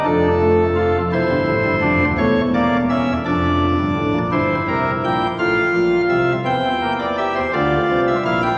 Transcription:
<<
  \new Staff \with { instrumentName = "Pipe organ" } { \time 6/8 \key d \phrygian \tempo 4. = 56 << { a'4. c''4. | cis''8 d''8 e''8 d''4. | c''8 bes'8 g''8 f''4 e''8 | g''8. d''16 e''16 c''16 d''8. e''16 f''16 g''16 | } \\ { d'8 a8 f'8 e'4 d'8 | a8 bes8 cis'8 d'4. | e'4. f'4. | c'8 bes8 g'8 f'4 e'8 | } >> }
  \new Staff \with { instrumentName = "Pipe organ" } { \clef bass \time 6/8 \key d \phrygian <f,, f,>4. <e,, e,>16 <g,, g,>16 <a,, a,>16 <g,, g,>16 <f,, f,>16 <d,, d,>16 | <e,, e,>4. <f,, f,>8. <g,, g,>16 <a,, a,>16 <bes,, bes,>16 | <g,, g,>8 <c, c>8 <bes,, bes,>8 <a,, a,>8 <bes,, bes,>8 <c, c>8 | <e, e>4. <d, d>8 <c, c>8 <bes,, bes,>8 | }
>>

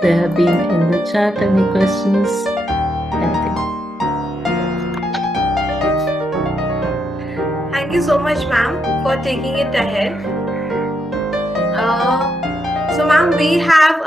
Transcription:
<<
  \new Staff \with { instrumentName = "Grand piano" } { \time 3/4 \key g \phrygian \tempo 4 = 133 d''8. ees''16 f''16 d''16 ees''16 c''16 d''4 | c''8 bes'8 d''8. c''16 bes'8 d''16 f''16 | \key ees \major g''4 bes''16 aes''16 bes''8 c'''4 | bes''4 f''4~ f''16 aes''16 g''16 aes''16 |
g''8 f''16 d''16 ees''8 d''16 bes'16 des''16 f''16 dis''16 des''16 | c''4 bes'4. r8 | c''8 bes'16 ees''16 g''8 f''4 ees''16 c''16 | d''4 c''16 bes'16 c''8 bes'4 |
c''8 d''8 ees''8 f''16 aes''16 g''16 bes''16 aes''8 | f''8 g''16 ees''16 f''8 ees''16 c''16 d''4 | }
  \new Staff \with { instrumentName = "Grand piano" } { \clef bass \time 3/4 \key g \phrygian <g,, g,>4 <g bes d'>2 | <bes,,, bes,,>4 <g bes d'>2 | \key ees \major <ees,, ees,>4 <g bes ees'>2 | <d,, d,>4 <f bes f'>2 |
<c,, c,>4 <ees ees' g'>4 <b,,, b,, dis dis' a'>4 | <bes,,, bes,,>4 <ees ees' g'>4 <bes,,, bes,, f d' f'>4 | <ees,, ees,>4 <ees bes g'>4 <ees bes g'>4 | <g,, g,>4 <d bes g'>4 <d bes g'>4 |
<aes,, aes,>4 <f c' c''>4 <f c' c''>4 | <bes,,, bes,,>4 <f d' bes'>4 <f d' bes'>4 | }
>>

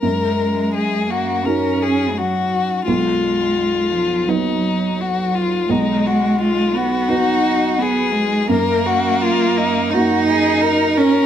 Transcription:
<<
  \new Staff \with { instrumentName = "Violin" } { \time 4/4 \key fis \major \tempo 4 = 85 ais'4 gis'8 fis'8 ais'8 gis'8 fis'4 | eis'2 dis'4 fis'8 eis'8 | dis'8 fis'8 eis'8 fis'4. gis'4 | ais'8 fis'8 eis'8 dis'8 fis'8 gis'8 ais'8 ais'8 | }
  \new Staff \with { instrumentName = "Felt piano" } { \time 4/4 \key fis \major fis,2 <cis' dis' fis'>2 | b,,2 <fis b dis'>2 | b,,2 <b dis' fis'>2 | fis,2 <ais dis' fis'>2 | }
  \new Staff \with { instrumentName = "Cello" } { \time 4/4 \key fis \major gis4. ais8 cis'4 fis4 | gis4. eis8 fis2 | gis4. b8 dis'4 b8 gis8 | ais2 dis'4. cis'8 | }
>>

